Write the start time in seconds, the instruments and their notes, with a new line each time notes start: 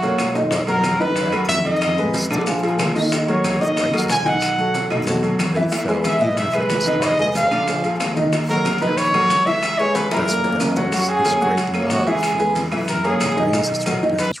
Already playing: fingered electric bass F#2, trumpet F#4
0.02 grand piano A#3 A#4 C#5, low conga, high timbale, maracas
0.18 fingered electric bass B1, high bongo, low bongo, low conga, high timbale, low timbale, claves, maracas
0.35 grand piano D#3 D#4 D#5, high bongo, low conga, maracas
0.50 grand piano D#3 D#4 D#5, high bongo, high conga, high timbale, maracas
0.67 grand piano F#3 F#4 A#4, trumpet A#4, high bongo, high conga, high timbale, maracas
0.83 high bongo, high conga, high timbale, claves, maracas
0.99 fingered electric bass F#2, grand piano D#3 D#4 D#5, trumpet B4, high conga, maracas
1.16 high bongo, high conga, high timbale, maracas
1.32 grand piano F#3 F#4 A#4, high bongo, high conga, high timbale, claves, maracas
1.48 fingered electric bass F2, trumpet E5, high bongo, low bongo, high conga, low timbale, maracas
1.65 grand piano D#3 D#4 D#5, trumpet D#5, high bongo, high conga, high timbale, maracas
1.82 high bongo, high conga, high timbale, claves, maracas
1.98 grand piano G#3 G#4 B4, high bongo, high conga, maracas
2.14 high bongo, high conga, high timbale, maracas
2.30 fingered electric bass A#1, grand piano D3 D4 D5, high conga, low conga, high timbale, claves, maracas
2.46 grand piano F3 F4 G#4, high bongo, maracas
2.63 grand piano F3 F4 G#4, high conga, high timbale, maracas
2.79 fingered electric bass D#2, high bongo, low bongo, high conga, high timbale, low timbale, claves, maracas
2.96 grand piano D#3 D#4 D#5, high bongo, high conga, maracas
3.12 grand piano D#3 D#4 D#5, high bongo, high conga, high timbale, maracas
3.28 grand piano F#3 F#4 A#4, trumpet C#5, high bongo, high conga, high timbale, maracas
3.44 high bongo, high conga, high timbale, claves, maracas
3.60 fingered electric bass D#2, grand piano D#3 D#4 D#5, trumpet D#5, maracas
3.77 high bongo, high conga, high timbale, maracas
3.93 grand piano F#3 F#4 A#4, high bongo, high conga, high timbale, claves, maracas
4.09 fingered electric bass B1, trumpet G#5, high bongo, low bongo, high conga, low timbale, maracas
4.25 grand piano D#3 D#4 D#5, trumpet F#5, high bongo, high conga, high timbale, maracas
4.42 high bongo, high conga, high timbale, claves, maracas
4.58 grand piano F#3 F#4 A4, high bongo, high conga, maracas
4.74 high bongo, high conga, high timbale, maracas
4.90 fingered electric bass B2, grand piano D#3 D#4 D#5, high conga, low conga, high timbale, claves, maracas
5.07 grand piano F#3 F#4 A4, high bongo, high conga, low conga, maracas
5.23 grand piano F#3 F#4 A4, high conga, high timbale, maracas
5.39 fingered electric bass E2, high bongo, low bongo, high conga, high timbale, claves, maracas
5.56 grand piano E3 E4 E5, high bongo, high conga, maracas
5.72 grand piano E3 E4 E5, high bongo, high timbale, maracas
5.88 grand piano G#3 G#4 B4, high bongo, high conga, high timbale, maracas
6.04 trumpet E5, high bongo, high conga, high timbale, claves, maracas
6.21 fingered electric bass B1, grand piano E3 E4 E5, trumpet D#5, maracas
6.37 trumpet E5, high bongo, high conga, high timbale, maracas
6.54 grand piano G#3 G#4 B4, trumpet B4, high bongo, high conga, high timbale, claves, maracas
6.69 fingered electric bass F1, high bongo, low bongo, high conga, low timbale, maracas
6.86 grand piano D#3 D#4 D#5, high bongo, high conga, high timbale, maracas
7.02 trumpet D#5, high bongo, high conga, high timbale, claves, maracas
7.19 grand piano G#3 G#4 B4, trumpet D#5, high bongo, high conga, maracas
7.35 trumpet F5, high bongo, high conga, high timbale, maracas
7.51 fingered electric bass A#1, grand piano D3 D4 D5, high conga, low conga, high timbale, claves, maracas
7.68 grand piano F3 F4 G#4, high bongo, high conga, maracas
7.84 grand piano F3 F4 G#4, high conga, high timbale, maracas
8.00 fingered electric bass D#2, high bongo, low bongo, high conga, high timbale, low timbale, claves, maracas
8.16 grand piano D#3 D#4 D#5, high bongo, high conga, maracas
8.33 grand piano D#3 D#4 D#5, high bongo, high timbale, maracas
8.49 grand piano F#3 F#4 A#4, trumpet A#4, high bongo, high conga, high timbale, maracas
8.65 high bongo, high conga, high timbale, claves, maracas
8.81 fingered electric bass A#1, grand piano D#3 D#4 D#5, trumpet B4, high conga, maracas
8.98 trumpet C#5, high bongo, high conga, high timbale, maracas
9.14 grand piano F#3 F#4 A#4, high bongo, high conga, high timbale, claves, maracas
9.30 fingered electric bass C#2, high bongo, low bongo, high conga, maracas
9.46 grand piano E3 E4 E5, trumpet E5, high bongo, high conga, high timbale, maracas
9.63 high bongo, high conga, high timbale, claves, maracas
9.78 grand piano G#3 G#4 B4, trumpet C#5, high bongo, high conga, maracas
9.95 trumpet B4, high bongo, high conga, high timbale, maracas
10.11 fingered electric bass F#2, grand piano E3 E4 E5, trumpet A#4, high bongo, high conga, low conga, high timbale, claves, maracas
10.27 grand piano A#3 A#4 D5, low bongo, high conga, maracas
10.44 grand piano A#3 A#4 D5, low bongo, high conga, high timbale, maracas
10.60 fingered electric bass F#2, low bongo, high conga, high timbale, claves, maracas
10.76 grand piano F#3 F#4 F#5, low bongo, high conga, low timbale, maracas
10.92 grand piano F#3 F#4 F#5, trumpet F#4, high bongo, high conga, high timbale, maracas
11.09 trumpet G#4, high bongo, high conga, high timbale, maracas
11.25 grand piano A#3 A#4 C#5, high bongo, high conga, high timbale, claves, maracas
11.41 fingered electric bass C#2, grand piano F#3 F#4 F#5, maracas
11.57 high bongo, high conga, high timbale, maracas
11.74 grand piano A#3 A#4 C#5, high bongo, high conga, high timbale, claves, maracas
11.90 fingered electric bass C#2, trumpet F#4, high bongo, low bongo, high conga, maracas
12.07 grand piano E3 E4 E5, trumpet G#4, high bongo, high conga, high timbale, maracas
12.22 high bongo, high conga, high timbale, claves, maracas
12.39 grand piano G#3 G#4 B4, high bongo, high conga, maracas
12.55 high bongo, high conga, high timbale, maracas
12.72 fingered electric bass F#2, grand piano E3 E4 E5, high conga, low conga, high timbale, claves, maracas
12.88 trumpet A#4, high bongo, high conga, maracas
13.04 grand piano A#3 A#4 C#5, trumpet G#4, high conga, high timbale, maracas
13.20 fingered electric bass B1, high bongo, low bongo, high conga, high timbale, low timbale, claves, maracas
13.37 grand piano D#3 D#4 D#5, high bongo, high conga, maracas
13.53 grand piano D#3 D#4 D#5, high bongo, high conga, high timbale, maracas
13.70 high bongo, high conga, high timbale, maracas
13.86 grand piano F#3 F#4 A#4, high bongo, high conga, high timbale, claves, maracas
14.02 fingered electric bass F#2, grand piano D#3 D#4 D#5, high conga, maracas
14.19 trumpet B4, high bongo, high conga, high timbale, maracas